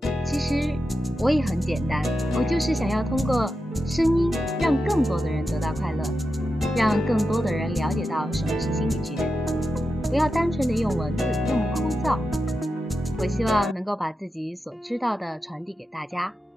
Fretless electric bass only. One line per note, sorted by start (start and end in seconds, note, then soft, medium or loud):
0.05 0.85 E1 medium
0.90 1.12 B1 medium
1.19 2.05 E1 medium
2.05 3.13 B1 medium
3.19 3.40 B1 medium
3.76 3.97 E1 medium
4.05 4.33 B1 medium
4.33 4.44 E1 medium
4.61 5.42 D2 medium
5.47 5.69 A1 medium
5.76 6.63 D2 medium
6.62 7.70 G1 medium
7.76 7.98 D2 medium
8.33 8.55 G1 medium
8.61 8.92 D2 medium
8.90 9.01 G1 medium
9.19 9.99 E1 medium
10.05 10.26 B1 medium
10.33 11.19 E1 medium
11.19 12.27 B1 medium
12.33 12.55 B1 medium
12.90 13.12 E1 medium
13.18 13.47 B1 medium
13.47 13.58 E1 medium